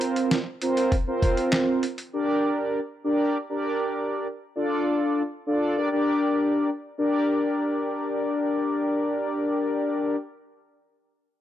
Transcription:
Already playing: analog polysynth C4 F4 A#4 C5
0.01 closed hi-hat
0.16 closed hi-hat
0.31 snare, closed hi-hat
0.62 analog polysynth C4 F4 A#4 C5, closed hi-hat
0.77 closed hi-hat
0.92 kick, closed hi-hat
1.07 analog polysynth C4 F4 A#4 C5
1.22 kick, closed hi-hat
1.37 closed hi-hat
1.53 snare, clap, closed hi-hat
1.83 closed hi-hat
1.98 closed hi-hat
2.13 analog polysynth D4 G4 A#4 D5
3.04 analog polysynth D4 G4 A#4 D5
3.50 analog polysynth D4 G4 A#4 D5
4.56 analog polysynth D4 F4 A4 D5
5.47 analog polysynth D4 F4 A4 D5
5.77 analog polysynth D4 G4 A#4 D5
5.92 analog polysynth D4 G4 A#4 D5
6.98 analog polysynth D4 G4 A#4 D5

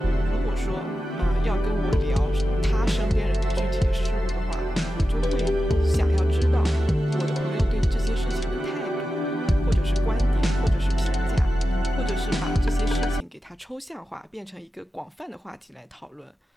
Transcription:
Already playing: ambient pad F#4
0.04 808-style bass E1, ambient pad E3 B3 D4 G4
1.22 808-style bass E1
1.93 808-style bass F#1, ambient pad F#3 A4 C5 E5, kalimba A4, kick, closed hi-hat
2.16 808-style bass F#1, kick, closed hi-hat
2.40 closed hi-hat
2.64 808-style bass F#1, closed hi-hat
2.87 snare, closed hi-hat
3.11 808-style bass F#1, kick, closed hi-hat
3.35 closed hi-hat
3.42 closed hi-hat
3.50 closed hi-hat
3.57 kalimba C5, closed hi-hat
3.82 808-style bass E1, ambient pad E3 B3 D4 G4, kick, closed hi-hat
4.05 closed hi-hat
4.29 closed hi-hat
4.53 closed hi-hat
4.76 snare, closed hi-hat
5.00 808-style bass E1, kick, closed hi-hat
5.23 kalimba B4, closed hi-hat
5.31 closed hi-hat
5.39 closed hi-hat
5.47 kalimba G4, closed hi-hat
5.70 808-style bass D2, ambient pad D3 A3 C4 E4 F#4, kalimba A4, kick, closed hi-hat
5.94 808-style bass D2, kick, closed hi-hat
6.18 closed hi-hat
6.42 808-style bass D2, closed hi-hat
6.65 snare, closed hi-hat
6.89 808-style bass D3, kick, closed hi-hat
7.12 closed hi-hat
7.20 closed hi-hat
7.28 closed hi-hat
7.36 kalimba C5, closed hi-hat
7.60 808-style bass E1, ambient pad E3 B3 D4 G4, kick, closed hi-hat
7.83 808-style bass E1, kick, closed hi-hat
8.07 closed hi-hat
8.31 808-style bass D1, closed hi-hat, open hi-hat
8.42 808-style bass E1, closed hi-hat
9.49 808-style bass F#1, ambient pad F#3 C4 E4 A4 F#5, kick, closed hi-hat
9.72 808-style bass F#1, kick, closed hi-hat
9.96 closed hi-hat
10.20 808-style bass F#1, closed hi-hat
10.43 snare, closed hi-hat
10.67 808-style bass F#1, kick, closed hi-hat
10.90 closed hi-hat
10.98 closed hi-hat
11.06 closed hi-hat
11.14 closed hi-hat
11.38 808-style bass E1, ambient pad E3 B3 D4 G4, kick, closed hi-hat
11.61 closed hi-hat
11.85 closed hi-hat
12.09 closed hi-hat
12.32 snare, closed hi-hat
12.56 808-style bass E1, kick, closed hi-hat
12.68 cross-stick
12.79 closed hi-hat
12.87 cross-stick, closed hi-hat
12.95 closed hi-hat
13.03 cross-stick, closed hi-hat

